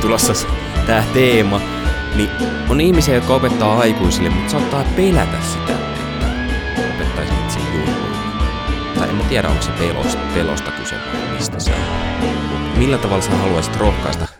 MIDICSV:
0, 0, Header, 1, 6, 480
1, 0, Start_track
1, 0, Tempo, 545455
1, 671, Time_signature, 4, 2, 24, 8
1, 12544, End_track
2, 0, Start_track
2, 0, Title_t, "Lead electric guitar"
2, 0, Program_c, 0, 29
2, 0, Note_on_c, 0, 74, 71
2, 401, Note_off_c, 0, 74, 0
2, 648, Note_on_c, 0, 76, 81
2, 892, Note_off_c, 0, 76, 0
2, 895, Note_on_c, 0, 74, 87
2, 1378, Note_off_c, 0, 74, 0
2, 1382, Note_on_c, 0, 76, 84
2, 1619, Note_on_c, 0, 78, 71
2, 1633, Note_off_c, 0, 76, 0
2, 2308, Note_off_c, 0, 78, 0
2, 2578, Note_on_c, 0, 76, 98
2, 2815, Note_off_c, 0, 76, 0
2, 2818, Note_on_c, 0, 74, 95
2, 3046, Note_off_c, 0, 74, 0
2, 3064, Note_on_c, 0, 70, 73
2, 3545, Note_off_c, 0, 70, 0
2, 3549, Note_on_c, 0, 71, 63
2, 4233, Note_off_c, 0, 71, 0
2, 4503, Note_on_c, 0, 76, 76
2, 4738, Note_off_c, 0, 76, 0
2, 4741, Note_on_c, 0, 74, 81
2, 4973, Note_off_c, 0, 74, 0
2, 4976, Note_on_c, 0, 76, 81
2, 5463, Note_on_c, 0, 80, 85
2, 5477, Note_off_c, 0, 76, 0
2, 6151, Note_off_c, 0, 80, 0
2, 6423, Note_on_c, 0, 69, 87
2, 6649, Note_off_c, 0, 69, 0
2, 6652, Note_on_c, 0, 71, 80
2, 6908, Note_off_c, 0, 71, 0
2, 6910, Note_on_c, 0, 74, 91
2, 7356, Note_off_c, 0, 74, 0
2, 7403, Note_on_c, 0, 74, 83
2, 8081, Note_off_c, 0, 74, 0
2, 8364, Note_on_c, 0, 76, 90
2, 8588, Note_off_c, 0, 76, 0
2, 8591, Note_on_c, 0, 74, 77
2, 8656, Note_off_c, 0, 74, 0
2, 8821, Note_on_c, 0, 76, 91
2, 9073, Note_off_c, 0, 76, 0
2, 9077, Note_on_c, 0, 78, 95
2, 9720, Note_off_c, 0, 78, 0
2, 9720, Note_on_c, 0, 76, 95
2, 9999, Note_off_c, 0, 76, 0
2, 12544, End_track
3, 0, Start_track
3, 0, Title_t, "Tonewheel organ"
3, 0, Program_c, 1, 16
3, 0, Note_on_c, 1, 62, 56
3, 0, Note_on_c, 1, 66, 61
3, 0, Note_on_c, 1, 69, 52
3, 0, Note_on_c, 1, 74, 58
3, 2548, Note_off_c, 1, 66, 0
3, 2549, Note_off_c, 1, 62, 0
3, 2550, Note_off_c, 1, 74, 0
3, 2551, Note_off_c, 1, 69, 0
3, 2594, Note_on_c, 1, 64, 57
3, 2596, Note_on_c, 1, 59, 56
3, 2596, Note_on_c, 1, 68, 63
3, 6156, Note_off_c, 1, 64, 0
3, 6157, Note_off_c, 1, 59, 0
3, 6157, Note_off_c, 1, 68, 0
3, 6168, Note_on_c, 1, 66, 60
3, 6172, Note_on_c, 1, 57, 66
3, 6174, Note_on_c, 1, 62, 60
3, 6180, Note_on_c, 1, 69, 55
3, 10225, Note_off_c, 1, 66, 0
3, 10227, Note_off_c, 1, 57, 0
3, 10228, Note_off_c, 1, 62, 0
3, 10231, Note_off_c, 1, 69, 0
3, 10268, Note_on_c, 1, 65, 60
3, 10273, Note_on_c, 1, 57, 61
3, 10273, Note_on_c, 1, 60, 63
3, 10275, Note_on_c, 1, 69, 66
3, 10429, Note_off_c, 1, 65, 0
3, 10429, Note_on_c, 1, 68, 69
3, 10430, Note_on_c, 1, 71, 74
3, 10431, Note_off_c, 1, 60, 0
3, 10431, Note_on_c, 1, 56, 75
3, 10432, Note_off_c, 1, 57, 0
3, 10433, Note_off_c, 1, 69, 0
3, 10433, Note_on_c, 1, 64, 70
3, 12544, Note_off_c, 1, 56, 0
3, 12544, Note_off_c, 1, 64, 0
3, 12544, Note_off_c, 1, 68, 0
3, 12544, Note_off_c, 1, 71, 0
3, 12544, End_track
4, 0, Start_track
4, 0, Title_t, "Distorted electric guitar"
4, 0, Program_c, 2, 30
4, 0, Note_on_c, 2, 50, 59
4, 0, Note_on_c, 2, 57, 72
4, 0, Note_on_c, 2, 62, 81
4, 416, Note_off_c, 2, 62, 0
4, 420, Note_off_c, 2, 50, 0
4, 426, Note_off_c, 2, 57, 0
4, 431, Note_on_c, 2, 50, 69
4, 443, Note_on_c, 2, 57, 86
4, 458, Note_on_c, 2, 62, 85
4, 1615, Note_off_c, 2, 50, 0
4, 1621, Note_off_c, 2, 57, 0
4, 1629, Note_off_c, 2, 62, 0
4, 1630, Note_on_c, 2, 50, 74
4, 1643, Note_on_c, 2, 57, 81
4, 1657, Note_on_c, 2, 62, 78
4, 1855, Note_off_c, 2, 50, 0
4, 1862, Note_off_c, 2, 57, 0
4, 1863, Note_off_c, 2, 62, 0
4, 1873, Note_on_c, 2, 62, 80
4, 1887, Note_on_c, 2, 57, 67
4, 1901, Note_on_c, 2, 50, 64
4, 2337, Note_off_c, 2, 62, 0
4, 2344, Note_off_c, 2, 57, 0
4, 2351, Note_off_c, 2, 50, 0
4, 2584, Note_on_c, 2, 40, 80
4, 2594, Note_on_c, 2, 47, 86
4, 2608, Note_on_c, 2, 52, 95
4, 3771, Note_off_c, 2, 40, 0
4, 3775, Note_off_c, 2, 52, 0
4, 3776, Note_off_c, 2, 47, 0
4, 3786, Note_on_c, 2, 52, 83
4, 3801, Note_on_c, 2, 47, 76
4, 3813, Note_on_c, 2, 40, 63
4, 4013, Note_off_c, 2, 52, 0
4, 4016, Note_off_c, 2, 40, 0
4, 4020, Note_off_c, 2, 47, 0
4, 4027, Note_on_c, 2, 40, 63
4, 4040, Note_on_c, 2, 47, 66
4, 4054, Note_on_c, 2, 52, 66
4, 4493, Note_off_c, 2, 40, 0
4, 4500, Note_off_c, 2, 47, 0
4, 4504, Note_on_c, 2, 40, 80
4, 4507, Note_off_c, 2, 52, 0
4, 4516, Note_on_c, 2, 47, 86
4, 4528, Note_on_c, 2, 52, 97
4, 5685, Note_off_c, 2, 52, 0
4, 5692, Note_off_c, 2, 40, 0
4, 5696, Note_on_c, 2, 52, 88
4, 5698, Note_off_c, 2, 47, 0
4, 5710, Note_on_c, 2, 47, 67
4, 5724, Note_on_c, 2, 40, 66
4, 5925, Note_off_c, 2, 40, 0
4, 5928, Note_off_c, 2, 52, 0
4, 5935, Note_off_c, 2, 47, 0
4, 5936, Note_on_c, 2, 40, 62
4, 5955, Note_on_c, 2, 47, 67
4, 5964, Note_on_c, 2, 52, 73
4, 6168, Note_off_c, 2, 40, 0
4, 6173, Note_off_c, 2, 47, 0
4, 6177, Note_on_c, 2, 50, 78
4, 6182, Note_off_c, 2, 52, 0
4, 6199, Note_on_c, 2, 57, 83
4, 6203, Note_on_c, 2, 62, 85
4, 7370, Note_off_c, 2, 50, 0
4, 7374, Note_on_c, 2, 50, 76
4, 7387, Note_off_c, 2, 57, 0
4, 7390, Note_on_c, 2, 57, 73
4, 7395, Note_off_c, 2, 62, 0
4, 7399, Note_on_c, 2, 62, 70
4, 7607, Note_off_c, 2, 50, 0
4, 7615, Note_off_c, 2, 57, 0
4, 7620, Note_off_c, 2, 62, 0
4, 7634, Note_on_c, 2, 62, 82
4, 7644, Note_on_c, 2, 57, 69
4, 7655, Note_on_c, 2, 50, 69
4, 8091, Note_off_c, 2, 50, 0
4, 8098, Note_off_c, 2, 62, 0
4, 8102, Note_on_c, 2, 50, 79
4, 8103, Note_off_c, 2, 57, 0
4, 8117, Note_on_c, 2, 57, 74
4, 8128, Note_on_c, 2, 62, 88
4, 9285, Note_off_c, 2, 50, 0
4, 9295, Note_off_c, 2, 57, 0
4, 9295, Note_on_c, 2, 50, 72
4, 9305, Note_off_c, 2, 62, 0
4, 9306, Note_on_c, 2, 57, 74
4, 9318, Note_on_c, 2, 62, 75
4, 9528, Note_off_c, 2, 50, 0
4, 9534, Note_off_c, 2, 57, 0
4, 9537, Note_off_c, 2, 62, 0
4, 9548, Note_on_c, 2, 62, 86
4, 9555, Note_on_c, 2, 57, 63
4, 9570, Note_on_c, 2, 50, 55
4, 10015, Note_off_c, 2, 62, 0
4, 10018, Note_off_c, 2, 57, 0
4, 10026, Note_off_c, 2, 50, 0
4, 10273, Note_on_c, 2, 40, 102
4, 10744, Note_off_c, 2, 40, 0
4, 10759, Note_on_c, 2, 50, 99
4, 11227, Note_off_c, 2, 50, 0
4, 11238, Note_on_c, 2, 46, 101
4, 11706, Note_off_c, 2, 46, 0
4, 11710, Note_on_c, 2, 45, 88
4, 12181, Note_off_c, 2, 45, 0
4, 12194, Note_on_c, 2, 47, 103
4, 12423, Note_off_c, 2, 47, 0
4, 12426, Note_on_c, 2, 40, 72
4, 12544, Note_off_c, 2, 40, 0
4, 12544, End_track
5, 0, Start_track
5, 0, Title_t, "Picked electric bass"
5, 0, Program_c, 3, 34
5, 0, Note_on_c, 3, 33, 72
5, 172, Note_off_c, 3, 33, 0
5, 181, Note_on_c, 3, 32, 75
5, 651, Note_off_c, 3, 32, 0
5, 661, Note_on_c, 3, 33, 75
5, 1131, Note_off_c, 3, 33, 0
5, 1138, Note_on_c, 3, 35, 76
5, 1609, Note_off_c, 3, 35, 0
5, 1627, Note_on_c, 3, 37, 72
5, 2089, Note_off_c, 3, 37, 0
5, 2094, Note_on_c, 3, 38, 82
5, 2567, Note_off_c, 3, 38, 0
5, 2585, Note_on_c, 3, 40, 74
5, 3052, Note_off_c, 3, 40, 0
5, 3078, Note_on_c, 3, 45, 86
5, 3539, Note_off_c, 3, 45, 0
5, 3544, Note_on_c, 3, 44, 76
5, 4012, Note_off_c, 3, 44, 0
5, 4035, Note_on_c, 3, 42, 81
5, 4497, Note_off_c, 3, 42, 0
5, 4506, Note_on_c, 3, 40, 75
5, 4973, Note_off_c, 3, 40, 0
5, 4987, Note_on_c, 3, 38, 83
5, 5453, Note_off_c, 3, 38, 0
5, 5460, Note_on_c, 3, 37, 74
5, 5930, Note_off_c, 3, 37, 0
5, 5946, Note_on_c, 3, 35, 79
5, 6413, Note_off_c, 3, 35, 0
5, 6427, Note_on_c, 3, 33, 74
5, 6894, Note_off_c, 3, 33, 0
5, 6905, Note_on_c, 3, 32, 76
5, 7373, Note_off_c, 3, 32, 0
5, 7390, Note_on_c, 3, 30, 80
5, 7856, Note_off_c, 3, 30, 0
5, 7870, Note_on_c, 3, 32, 82
5, 8336, Note_off_c, 3, 32, 0
5, 8350, Note_on_c, 3, 33, 71
5, 8812, Note_off_c, 3, 33, 0
5, 8818, Note_on_c, 3, 37, 85
5, 9290, Note_off_c, 3, 37, 0
5, 10267, Note_on_c, 3, 28, 96
5, 10714, Note_off_c, 3, 28, 0
5, 10727, Note_on_c, 3, 38, 87
5, 11184, Note_off_c, 3, 38, 0
5, 11221, Note_on_c, 3, 34, 87
5, 11671, Note_off_c, 3, 34, 0
5, 11701, Note_on_c, 3, 33, 93
5, 12150, Note_off_c, 3, 33, 0
5, 12182, Note_on_c, 3, 35, 91
5, 12407, Note_off_c, 3, 35, 0
5, 12416, Note_on_c, 3, 28, 81
5, 12544, Note_off_c, 3, 28, 0
5, 12544, End_track
6, 0, Start_track
6, 0, Title_t, "Drums"
6, 183, Note_on_c, 9, 42, 77
6, 199, Note_on_c, 9, 38, 96
6, 271, Note_off_c, 9, 42, 0
6, 287, Note_off_c, 9, 38, 0
6, 428, Note_on_c, 9, 42, 60
6, 429, Note_on_c, 9, 36, 84
6, 516, Note_off_c, 9, 42, 0
6, 517, Note_off_c, 9, 36, 0
6, 664, Note_on_c, 9, 42, 82
6, 668, Note_on_c, 9, 36, 110
6, 752, Note_off_c, 9, 42, 0
6, 756, Note_off_c, 9, 36, 0
6, 905, Note_on_c, 9, 42, 56
6, 993, Note_off_c, 9, 42, 0
6, 1145, Note_on_c, 9, 42, 77
6, 1161, Note_on_c, 9, 38, 102
6, 1233, Note_off_c, 9, 42, 0
6, 1249, Note_off_c, 9, 38, 0
6, 1384, Note_on_c, 9, 42, 59
6, 1472, Note_off_c, 9, 42, 0
6, 1629, Note_on_c, 9, 36, 104
6, 1629, Note_on_c, 9, 42, 78
6, 1717, Note_off_c, 9, 36, 0
6, 1717, Note_off_c, 9, 42, 0
6, 1863, Note_on_c, 9, 42, 55
6, 1867, Note_on_c, 9, 36, 75
6, 1951, Note_off_c, 9, 42, 0
6, 1955, Note_off_c, 9, 36, 0
6, 2101, Note_on_c, 9, 42, 78
6, 2117, Note_on_c, 9, 38, 100
6, 2189, Note_off_c, 9, 42, 0
6, 2205, Note_off_c, 9, 38, 0
6, 2350, Note_on_c, 9, 36, 97
6, 2350, Note_on_c, 9, 42, 65
6, 2438, Note_off_c, 9, 36, 0
6, 2438, Note_off_c, 9, 42, 0
6, 2588, Note_on_c, 9, 42, 75
6, 2590, Note_on_c, 9, 36, 105
6, 2676, Note_off_c, 9, 42, 0
6, 2678, Note_off_c, 9, 36, 0
6, 2829, Note_on_c, 9, 42, 58
6, 2917, Note_off_c, 9, 42, 0
6, 3070, Note_on_c, 9, 42, 67
6, 3086, Note_on_c, 9, 38, 91
6, 3158, Note_off_c, 9, 42, 0
6, 3174, Note_off_c, 9, 38, 0
6, 3318, Note_on_c, 9, 42, 58
6, 3406, Note_off_c, 9, 42, 0
6, 3552, Note_on_c, 9, 36, 92
6, 3554, Note_on_c, 9, 42, 72
6, 3640, Note_off_c, 9, 36, 0
6, 3642, Note_off_c, 9, 42, 0
6, 3790, Note_on_c, 9, 36, 72
6, 3792, Note_on_c, 9, 42, 47
6, 3878, Note_off_c, 9, 36, 0
6, 3880, Note_off_c, 9, 42, 0
6, 4030, Note_on_c, 9, 42, 66
6, 4045, Note_on_c, 9, 38, 108
6, 4118, Note_off_c, 9, 42, 0
6, 4133, Note_off_c, 9, 38, 0
6, 4270, Note_on_c, 9, 36, 88
6, 4273, Note_on_c, 9, 42, 61
6, 4358, Note_off_c, 9, 36, 0
6, 4361, Note_off_c, 9, 42, 0
6, 4511, Note_on_c, 9, 36, 99
6, 4516, Note_on_c, 9, 42, 82
6, 4599, Note_off_c, 9, 36, 0
6, 4604, Note_off_c, 9, 42, 0
6, 4755, Note_on_c, 9, 42, 60
6, 4843, Note_off_c, 9, 42, 0
6, 4989, Note_on_c, 9, 42, 76
6, 5005, Note_on_c, 9, 38, 93
6, 5077, Note_off_c, 9, 42, 0
6, 5093, Note_off_c, 9, 38, 0
6, 5234, Note_on_c, 9, 42, 58
6, 5322, Note_off_c, 9, 42, 0
6, 5468, Note_on_c, 9, 36, 99
6, 5474, Note_on_c, 9, 42, 73
6, 5556, Note_off_c, 9, 36, 0
6, 5562, Note_off_c, 9, 42, 0
6, 5707, Note_on_c, 9, 36, 78
6, 5709, Note_on_c, 9, 42, 62
6, 5795, Note_off_c, 9, 36, 0
6, 5797, Note_off_c, 9, 42, 0
6, 5944, Note_on_c, 9, 42, 79
6, 5960, Note_on_c, 9, 38, 102
6, 6032, Note_off_c, 9, 42, 0
6, 6048, Note_off_c, 9, 38, 0
6, 6185, Note_on_c, 9, 42, 71
6, 6187, Note_on_c, 9, 36, 90
6, 6273, Note_off_c, 9, 42, 0
6, 6275, Note_off_c, 9, 36, 0
6, 6429, Note_on_c, 9, 36, 101
6, 6431, Note_on_c, 9, 42, 80
6, 6517, Note_off_c, 9, 36, 0
6, 6519, Note_off_c, 9, 42, 0
6, 6671, Note_on_c, 9, 42, 60
6, 6759, Note_off_c, 9, 42, 0
6, 6915, Note_on_c, 9, 42, 77
6, 6931, Note_on_c, 9, 38, 101
6, 7003, Note_off_c, 9, 42, 0
6, 7019, Note_off_c, 9, 38, 0
6, 7158, Note_on_c, 9, 42, 58
6, 7246, Note_off_c, 9, 42, 0
6, 7391, Note_on_c, 9, 36, 110
6, 7393, Note_on_c, 9, 42, 71
6, 7479, Note_off_c, 9, 36, 0
6, 7481, Note_off_c, 9, 42, 0
6, 7633, Note_on_c, 9, 36, 74
6, 7634, Note_on_c, 9, 42, 50
6, 7721, Note_off_c, 9, 36, 0
6, 7722, Note_off_c, 9, 42, 0
6, 7873, Note_on_c, 9, 42, 64
6, 7889, Note_on_c, 9, 38, 91
6, 7961, Note_off_c, 9, 42, 0
6, 7977, Note_off_c, 9, 38, 0
6, 8106, Note_on_c, 9, 42, 66
6, 8110, Note_on_c, 9, 36, 90
6, 8194, Note_off_c, 9, 42, 0
6, 8198, Note_off_c, 9, 36, 0
6, 8345, Note_on_c, 9, 42, 73
6, 8351, Note_on_c, 9, 36, 108
6, 8433, Note_off_c, 9, 42, 0
6, 8439, Note_off_c, 9, 36, 0
6, 8588, Note_on_c, 9, 42, 53
6, 8676, Note_off_c, 9, 42, 0
6, 8823, Note_on_c, 9, 42, 70
6, 8838, Note_on_c, 9, 38, 97
6, 8911, Note_off_c, 9, 42, 0
6, 8926, Note_off_c, 9, 38, 0
6, 9058, Note_on_c, 9, 42, 58
6, 9146, Note_off_c, 9, 42, 0
6, 9794, Note_on_c, 9, 38, 51
6, 9882, Note_off_c, 9, 38, 0
6, 9897, Note_on_c, 9, 47, 57
6, 9985, Note_off_c, 9, 47, 0
6, 10024, Note_on_c, 9, 45, 85
6, 10112, Note_off_c, 9, 45, 0
6, 10134, Note_on_c, 9, 43, 72
6, 10222, Note_off_c, 9, 43, 0
6, 10260, Note_on_c, 9, 49, 124
6, 10264, Note_on_c, 9, 36, 103
6, 10348, Note_off_c, 9, 49, 0
6, 10352, Note_off_c, 9, 36, 0
6, 10739, Note_on_c, 9, 46, 60
6, 10755, Note_on_c, 9, 38, 109
6, 10827, Note_off_c, 9, 46, 0
6, 10843, Note_off_c, 9, 38, 0
6, 11224, Note_on_c, 9, 36, 108
6, 11224, Note_on_c, 9, 46, 56
6, 11312, Note_off_c, 9, 36, 0
6, 11312, Note_off_c, 9, 46, 0
6, 11707, Note_on_c, 9, 46, 55
6, 11723, Note_on_c, 9, 38, 101
6, 11795, Note_off_c, 9, 46, 0
6, 11811, Note_off_c, 9, 38, 0
6, 11844, Note_on_c, 9, 38, 34
6, 11932, Note_off_c, 9, 38, 0
6, 12183, Note_on_c, 9, 36, 100
6, 12187, Note_on_c, 9, 46, 55
6, 12271, Note_off_c, 9, 36, 0
6, 12275, Note_off_c, 9, 46, 0
6, 12544, End_track
0, 0, End_of_file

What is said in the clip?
tulossa tämä teema, niin on ihmisiä, jotka opettaa aikuisille, mutta saattaa pelätä sitä, että opettaisi itse junnuille. Tai en mä tiedä, onko se pelosta, pelosta kyse vai mistä se on. Mutta millä tavalla sä haluaisit rohkaista